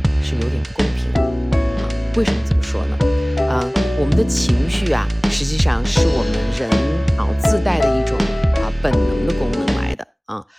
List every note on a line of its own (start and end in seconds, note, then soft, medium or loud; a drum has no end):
0.05 0.63 D2 loud
0.05 kick loud
0.05 ride medium
0.41 ride soft
0.65 0.71 B1 soft
0.65 ride soft
0.79 1.54 B1 loud
0.79 snare medium
0.79 hi-hat pedal medium
0.79 ride medium
1.15 2.23 B3 soft
1.15 2.23 C#4 medium
1.15 1.52 E4 medium
1.15 2.23 F#4 medium
1.15 1.25 G4 medium
1.15 1.24 E5 loud
1.15 kick medium
1.15 ride medium
1.52 2.23 A1 medium
1.52 2.97 E4 medium
1.52 2.96 C#5 medium
1.52 kick medium
1.52 ride medium
1.77 snare soft
1.90 ride medium
2.14 ride soft
2.27 2.97 C#2 medium
2.27 snare loud
2.27 hi-hat pedal soft
2.27 ride medium
2.51 kick medium
2.63 ride medium
3.00 3.59 D2 loud
3.00 3.36 D4 medium
3.00 3.38 B4 medium
3.00 kick loud
3.00 ride medium
3.37 3.73 G4 medium
3.37 3.72 E5 medium
3.37 ride soft
3.61 3.68 B1 soft
3.61 ride soft
3.74 4.46 B1 medium
3.74 5.20 F#4 medium
3.74 5.19 D5 medium
3.74 snare medium
3.74 hi-hat pedal medium
3.74 ride medium
4.12 4.66 C#3 soft
4.12 4.66 F#3 medium
4.12 4.66 B3 soft
4.12 4.66 E4 medium
4.12 kick medium
4.12 ride medium
4.37 ride soft
4.49 5.19 A1 medium
4.49 kick medium
4.49 ride medium
4.73 snare soft
4.86 ride medium
5.10 ride soft
5.24 5.94 F1 medium
5.24 snare loud
5.24 hi-hat pedal soft
5.24 ride medium
5.59 kick medium
5.59 ride medium
5.84 snare soft
5.84 ride soft
5.96 6.55 F#1 loud
5.96 6.50 A3 medium
5.96 6.51 C#4 medium
5.96 6.68 E4 medium
5.96 6.66 B4 medium
5.96 kick loud
5.96 crash loud
5.96 ride medium
6.34 ride soft
6.57 6.64 C#2 soft
6.57 ride soft
6.69 7.42 C#2 loud
6.69 7.41 E4 medium
6.69 7.46 C#5 medium
6.69 snare medium
6.69 hi-hat pedal medium
6.69 ride medium
7.08 kick medium
7.08 ride medium
7.44 7.80 B1 loud
7.44 7.79 A3 soft
7.44 7.79 C#4 soft
7.44 7.79 E4 medium
7.44 7.55 A4 medium
7.44 7.52 E5 loud
7.44 kick medium
7.44 ride medium
7.70 snare soft
7.80 8.18 A1 medium
7.80 8.53 G4 medium
7.80 8.51 E5 loud
7.80 ride medium
8.07 ride soft
8.20 8.90 D#1 medium
8.20 snare loud
8.20 hi-hat pedal soft
8.20 ride medium
8.44 kick medium
8.53 8.65 E4 medium
8.53 8.62 C#5 medium
8.53 ride medium
8.91 9.52 E1 loud
8.91 9.94 G3 medium
8.91 9.94 A3 soft
8.91 9.51 D4 medium
8.91 9.94 F#4 medium
8.91 9.49 B4 medium
8.91 kick loud
8.91 ride medium
9.30 ride soft
9.52 9.60 B1 soft
9.52 9.94 C#4 medium
9.52 9.94 A4 medium
9.52 ride soft
9.68 9.94 B1 medium
9.68 snare medium
9.68 hi-hat pedal medium
9.68 ride medium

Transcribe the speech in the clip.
是有点不公平的啊。为什么这么说呢？啊，我们的情绪啊，实际上是我们人脑自带的一种啊本能的功能来的啊。